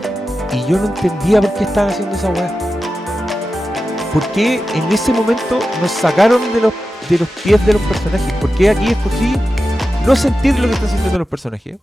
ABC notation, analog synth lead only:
X:1
M:4/4
L:1/16
Q:1/4=129
K:Gmix
V:1 name="Analog synth lead"
g2 b3 g3 b3 g3 a2 | f2 a3 f3 a3 f3 g2 | a2 c'3 a3 a2 c'3 a3 | a2 c'2 a2 c'2 z8 |
g2 b3 g3 b3 g3 a2 | f2 a3 f3 a3 f3 g2 |]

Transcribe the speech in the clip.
y yo no entendía por qué estaban haciendo esa weá. ¿Por qué en ese momento nos sacaron de los, de los pies de los personajes? ¿Por qué aquí escogí no sentir lo que están sintiendo los personajes?